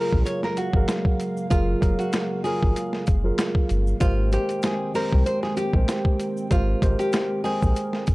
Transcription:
Already playing: analog synth pad C#3 F#3 G#3 A#3 F5, tine electric piano F#3 F4 G#4 A#4, nylon-string guitar A#4
0.13 sub bass A#1, kick
0.25 nylon-string guitar C#5, closed hi-hat, shaker
0.43 nylon-string guitar A#4, snare
0.57 nylon-string guitar F#4, closed hi-hat, shaker
0.73 sub bass G#1, tine electric piano F#3 G#4 A#4 F5, kick
0.88 snare, closed hi-hat, shaker
1.05 kick
1.20 closed hi-hat, shaker
1.37 shaker
1.50 sub bass F#1, tine electric piano F#3 F4 G#4 A#4, nylon-string guitar F4, kick, closed hi-hat, shaker
1.80 sub bass F#1, tine electric piano F#3 G#4 A#4 F5, kick, closed hi-hat, shaker
1.99 nylon-string guitar F#4, closed hi-hat, shaker
2.13 snare, closed hi-hat, shaker
2.44 tine electric piano F#3 F4 G#4 A#4, nylon-string guitar G#4, open hi-hat, shaker
2.63 sub bass G#1, kick
2.76 closed hi-hat, shaker
2.93 snare
3.07 sub bass F#1, kick, closed hi-hat, shaker
3.24 tine electric piano F#3 F4 G#4 A#4
3.38 snare, closed hi-hat, shaker
3.55 kick
3.69 sub bass G1, closed hi-hat, shaker
3.87 shaker
4.00 sub bass G#1, analog synth pad D#3 G#3 C4 G5, tine electric piano G#3 G4 A#4 C5, nylon-string guitar F4, kick, closed hi-hat, shaker
4.32 tine electric piano G#3 G4 A#4 C5, nylon-string guitar G4, closed hi-hat, shaker
4.49 closed hi-hat, shaker
4.62 nylon-string guitar G#4, snare, closed hi-hat, shaker
4.94 tine electric piano G#3 G4 A#4 C5, nylon-string guitar A#4, open hi-hat, shaker
5.13 sub bass C2, kick
5.26 nylon-string guitar C5, closed hi-hat, shaker
5.43 nylon-string guitar G#4, snare
5.57 nylon-string guitar G4, closed hi-hat, shaker
5.73 sub bass A#1, tine electric piano G#3 G4 A#4 C5, kick
5.88 snare, closed hi-hat, shaker
6.05 kick
6.20 closed hi-hat, shaker
6.37 shaker
6.50 sub bass G#1, tine electric piano G#3 G4 A#4 C5, nylon-string guitar F4, analog synth pad A#4, kick, closed hi-hat, shaker
6.81 sub bass G#1, tine electric piano G#3 G4 A#4 C5, kick, closed hi-hat, shaker
6.99 nylon-string guitar G4, closed hi-hat, shaker
7.12 snare, closed hi-hat, shaker
7.44 tine electric piano G#3 A#4 C5 G5, nylon-string guitar G#4, open hi-hat, shaker
7.62 sub bass A#1, kick, shaker
7.76 closed hi-hat, shaker
7.93 snare
8.07 sub bass G#1, kick, closed hi-hat, shaker

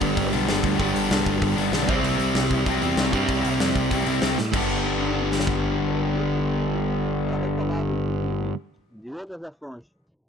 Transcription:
Already playing: distorted electric guitar G2 D3 G3 B3 D4
0.01 picked electric bass G1, kick, open hi-hat
0.17 picked electric bass G1, kick, open hi-hat
0.33 picked electric bass B1, distorted electric guitar G2 D3 G3 B3 D4, open hi-hat
0.48 picked electric bass G1, distorted electric guitar G2 D3 G3 B3 D4, snare, open hi-hat
0.64 picked electric bass D2, kick, open hi-hat
0.79 picked electric bass G1, distorted electric guitar G2 D3 G3 B3 D4, kick, open hi-hat
0.95 picked electric bass G1, open hi-hat
1.10 picked electric bass C2, snare, open hi-hat
1.26 picked electric bass G1, kick, open hi-hat
1.42 picked electric bass G1, kick, open hi-hat
1.56 picked electric bass G1, distorted electric guitar G2 D3 G3 B3 D4, open hi-hat
1.71 picked electric bass B1, distorted electric guitar G2 D3 G3 B3 D4, snare, open hi-hat
1.88 picked electric bass C2, distorted electric guitar C3 G3 C4 E4, kick, open hi-hat
2.03 picked electric bass C2, open hi-hat
2.19 picked electric bass C2, open hi-hat
2.34 picked electric bass C2, snare, open hi-hat
2.51 picked electric bass C2, kick, open hi-hat
2.66 picked electric bass C2, distorted electric guitar C3 G3 C4 E4, kick, open hi-hat
2.81 picked electric bass E2, distorted electric guitar C3 G3 C4 E4, open hi-hat
2.97 picked electric bass C2, snare, open hi-hat
3.12 picked electric bass G2, distorted electric guitar C3 G3 C4 E4, kick, open hi-hat
3.29 picked electric bass C2, kick, open hi-hat
3.45 picked electric bass C2, open hi-hat
3.60 picked electric bass F2, snare, open hi-hat
3.75 picked electric bass C2, kick, open hi-hat
3.91 picked electric bass C2, distorted electric guitar C3 G3 C4 E4, kick, open hi-hat
4.06 picked electric bass C2, distorted electric guitar C3 G3 C4 E4, open hi-hat
4.22 picked electric bass C2, snare, open hi-hat
4.38 picked electric bass A2, snare
4.53 picked electric bass G1, distorted electric guitar G2 D3 G3 B3 D4, kick, crash
5.32 snare
5.40 snare
5.47 kick

